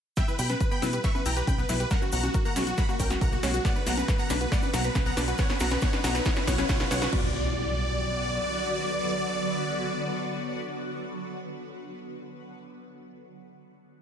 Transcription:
0.17 B3 E5 G5, kick, snare, closed hi-hat, riser, cabasa
0.28 E4 B4, cabasa
0.39 B1 G4 G5 B5, open hi-hat, cabasa
0.50 B4, snare, closed hi-hat, high conga, cabasa
0.60 B4, kick, closed hi-hat, cabasa
0.71 B3 G5 B5, cabasa
0.82 B1 E4 B4, snare, open hi-hat, high conga, cabasa
0.92 G4 B4, closed hi-hat, cabasa
1.04 B4 E5 C#6, kick, snare, closed hi-hat, cabasa
1.15 B3 B4, high conga, cabasa
1.26 B1 E4 G5 A#5, open hi-hat, cabasa
1.37 G4 B4, closed hi-hat, cabasa
1.47 B1 B4 G5 B5, kick, closed hi-hat, high conga, cabasa
1.58 B3 B4, cabasa
1.69 B1 E4 B4, snare, open hi-hat, cabasa
1.80 G4 B4, closed hi-hat, cabasa
1.91 A#3 A#4 F#5, kick, snare, closed hi-hat, cabasa
2.02 C#4 F#4, cabasa
2.12 B1 F#4 F#5 A#5, open hi-hat, cabasa
2.23 F#4, closed hi-hat, high conga, cabasa
2.34 F#4 A#4, kick, closed hi-hat, cabasa
2.45 A#3 F#5 A#5, cabasa
2.56 B1 C#4 F#4, snare, open hi-hat, high conga, cabasa
2.67 F#4, closed hi-hat, cabasa
2.78 A#4 F#5 B5, kick, snare, closed hi-hat, cabasa
2.89 A#3 F#4, cabasa
3.00 B1 C#4 A#4 G5, kick, open hi-hat, cabasa
3.10 F#4, snare, closed hi-hat, high conga, cabasa
3.21 B1 A#4 F#5 A#5, kick, closed hi-hat, cabasa
3.32 A#3 F#4, cabasa
3.43 B1 C#4 F#4, snare, open hi-hat, cabasa
3.54 F#4, closed hi-hat, cabasa
3.65 B3 D5 F#5, kick, snare, closed hi-hat, cabasa
3.76 D4 B4, cabasa
3.87 B1 F#4 F#5 A#5, snare, open hi-hat, cabasa
3.97 B4, closed hi-hat, high conga, cabasa
4.08 B4, kick, snare, closed hi-hat, cabasa
4.19 B3 F#5 A#5, cabasa
4.30 B1 D4 B4, snare, open hi-hat, high conga, cabasa
4.41 F#4 B4, closed hi-hat, cabasa
4.52 B3 D5 F#5, kick, snare, closed hi-hat, cabasa
4.62 D4 B4, high conga, cabasa
4.73 B1 F#4 F#5 A#5, snare, open hi-hat, cabasa
4.84 B4, closed hi-hat, cabasa
4.95 B1 B4, kick, snare, closed hi-hat, high conga, cabasa
5.06 B3 F#5 A#5, cabasa
5.17 B1 D4 B4, snare, open hi-hat, cabasa
5.28 F#4 B4, closed hi-hat, cabasa
5.38 B3 C#5 F#5, kick, snare, closed hi-hat, cabasa
5.49 C#4 B4, snare, cabasa
5.60 B1 F#4 F#5 A#5, snare, open hi-hat, cabasa
5.70 B4, snare, closed hi-hat, high conga, cabasa
5.81 B3 C#5 F#5, kick, snare, closed hi-hat, cabasa
5.93 C#4 B4, snare, cabasa
6.04 B1 F#4 F#5 A#5, snare, open hi-hat, high conga, cabasa
6.15 B4, snare, closed hi-hat, cabasa
6.25 B3 C#5 F#5, kick, snare, closed hi-hat, cabasa
6.36 C#4 B4, snare, cabasa
6.47 B1 B3 C#5 F#5, kick, snare, open hi-hat, cabasa
6.58 C#4 B4, snare, closed hi-hat, high conga, cabasa
6.69 B1 B3 C#5 F#5, kick, snare, closed hi-hat, cabasa
6.79 C#4 B4, snare, cabasa
6.91 B1 B3 C#5 F#5, snare, open hi-hat, cabasa
7.02 C#4 B4, snare, closed hi-hat, cabasa
7.13 B1 D3 F#3 B3 F#4 D5, kick, crash, impact

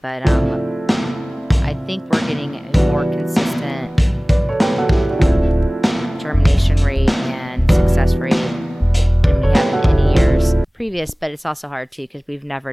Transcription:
0.24 F3 A3 C4 D4, kick, closed hi-hat
0.28 E4
0.89 snare, closed hi-hat
1.51 kick, closed hi-hat
2.13 snare, closed hi-hat
2.74 E3 G3 B3 D4, kick, closed hi-hat
2.78 F#4
3.36 snare, closed hi-hat
3.98 kick, closed hi-hat
4.29 B4 D5, kick, closed hi-hat
4.49 A4 C#5
4.60 G4 B4 G5, snare, closed hi-hat
4.78 F#4 A4 F#5
4.89 E4 G4, kick, snare
5.10 D4 F#4
5.19 D1 F3 A3 C4 D4, kick, closed hi-hat
5.23 E4
5.84 snare, closed hi-hat
6.33 F1
6.45 kick, closed hi-hat
6.77 closed hi-hat
6.95 D1
7.08 snare, closed hi-hat
7.57 D1
7.69 E1 E3 G3 B3 D4, kick, closed hi-hat
7.73 F#4
8.31 snare, closed hi-hat
8.80 E1
8.94 closed hi-hat
9.24 B4 D5, kick
9.42 F1 A4 C#5
9.55 G4 B4 G5, snare, closed hi-hat
9.73 F#4 A4 F#5
9.84 E1 E4 G4, kick
10.04 D4 F#4
10.14 D1 F3 A3 C4 D4, kick, closed hi-hat
10.18 E4

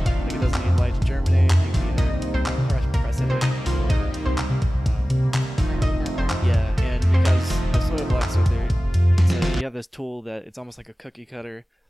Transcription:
Already playing: C3 D#3 F3 A3
0.06 F1 D#3 F3 A3 C4 D4 F4 F5, kick, closed hi-hat
0.30 closed hi-hat
0.42 F1 F4 F5, kick
0.54 F2, clap, closed hi-hat
0.66 F2
0.78 kick, closed hi-hat
0.90 F1
1.02 kick, closed hi-hat
1.14 F1
1.26 F2, closed hi-hat
1.50 F2, clap, closed hi-hat
1.74 F1 D#3 F3 A3 C4 D4, kick, open hi-hat
1.86 A#1
1.98 C2 D#3 G3 A#3 C4 D#4 D#5, kick, closed hi-hat
2.22 closed hi-hat
2.34 C2 C4 C5
2.46 C3, clap, closed hi-hat
2.58 C3
2.70 kick, closed hi-hat
2.82 C2
2.94 A#3 A#4, kick, closed hi-hat
3.06 C2
3.18 C3, closed hi-hat
3.30 C4 C5
3.42 C3 D#4 D#5, clap, closed hi-hat
3.66 C2 D#3 G3 A#3 C4 F4, open hi-hat
3.78 A#1
3.90 C2 D#3 G3 A#3 C4 D#4 D#5, kick, closed hi-hat
4.14 closed hi-hat
4.26 C2 C4 C5
4.38 C3, clap, closed hi-hat
4.50 C3
4.62 kick, closed hi-hat
4.74 C2
4.86 kick, closed hi-hat
4.98 C2
5.10 C3, closed hi-hat
5.34 C3, clap, closed hi-hat
5.58 F1 C3 D#3 F3 A3 C4 D#4, kick, open hi-hat
5.70 D#1
5.82 F1 D#4 D#5, kick, closed hi-hat
6.06 closed hi-hat
6.18 F1 C4 C5
6.30 F2, clap, closed hi-hat
6.42 F2
6.54 kick, closed hi-hat
6.66 F1
6.78 A3 A4, kick, closed hi-hat
6.90 F1
7.02 F2, closed hi-hat
7.14 C4 C5
7.26 F2 D#4 D#5, clap, closed hi-hat
7.50 F1 D#3 F3 A3 C4 D#4 F4, open hi-hat
7.62 D#1
7.74 F1 D#3 F3 A3 C4 D#4 D#5, kick, closed hi-hat
7.98 closed hi-hat
8.10 F1 C4 C5, kick
8.22 F2, clap, closed hi-hat
8.34 F2
8.46 kick, closed hi-hat
8.58 F1
8.70 kick, closed hi-hat
8.82 F1
8.94 F2, closed hi-hat
9.18 F2, snare, closed hi-hat
9.30 snare
9.42 F1 D#3 F3 A3 C4 F4, snare, open hi-hat
9.54 A#1, snare

